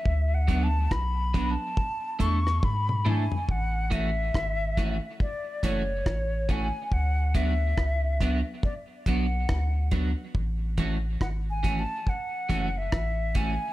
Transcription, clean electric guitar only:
X:1
M:4/4
L:1/8
Q:"Swing 16ths" 1/4=70
K:A
V:1 name="Clean electric guitar"
z [F,B,DF] z [F,B,DF] z [A,DEA] z [A,DEA] | z [E,A,CF] z [E,A,CF] z [E,A,CF] z [E,A,CF] | z [F,B,DF] z [F,B,DF] z [F,B,DF] z [F,B,DF] | z [E,A,CF] z [E,A,CF] z [E,A,CF] z [E,A,CF] |]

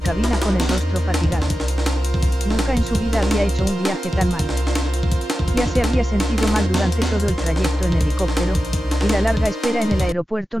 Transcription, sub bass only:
X:1
M:4/4
L:1/16
Q:"Swing 16ths" 1/4=166
K:Bbmix
V:1 name="Sub bass" clef=bass
C,,8 F,,2 E,,6 | C,,8- C,,2 B,,,6 | C,,8 z8 | C,,8 z3 G,,,3 C,,2 |
C,,8 F,,2 E,,6 | C,,8- C,,2 B,,,6 | C,,8 z8 |]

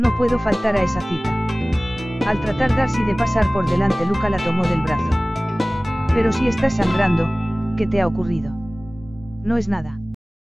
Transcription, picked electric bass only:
X:1
M:7/8
L:1/16
Q:1/4=124
K:Am
V:1 name="Picked electric bass" clef=bass
A,,, z A,,,2 z2 C,,2 z2 A,,,3 E,, | B,,,2 B,,,3 D,,2 D,, B,,,4 B,,,2 | C,, z C,,2 z2 C,,2 z2 C,,3 E,, | A,,,2 A,,,3 G,,,2 G,,, E,,4 A,,,2 |
A,,,12- A,,,2- | A,,,12- A,,,2 |]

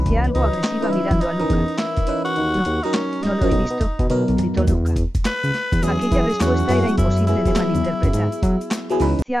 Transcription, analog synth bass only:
X:1
M:4/4
L:1/16
Q:"Swing 16ths" 1/4=104
K:F#mix
V:1 name="Analog synth bass" clef=bass
C,,2 C,, z3 E,, E,, z E,, E,, z4 z | D,,2 D,, z3 F,, F,, B,,, B,, z B,, B,, B,,, z D,, | E,,3 z2 C,, z E,, E,, z E, z E,,2 F,, z | F,,3 z2 E,, z F,, G,, z F, z3 C,, ^B,,, |]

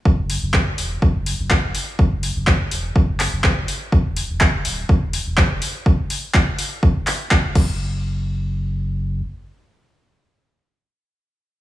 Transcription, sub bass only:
X:1
M:4/4
L:1/16
Q:1/4=124
K:Emix
V:1 name="Sub bass" clef=bass
F,,,3 F,,,3 E,,, z F,,,3 F,,, z F,,, z2 | F,,,3 F,,,3 E,,, z F,,,3 F,,, z F,,, z2 | E,,,3 E,,,3 D,,, z E,,,3 E,,, z E,,, z2 | z12 z2 F,,,2- |
F,,,12 z4 | z16 |]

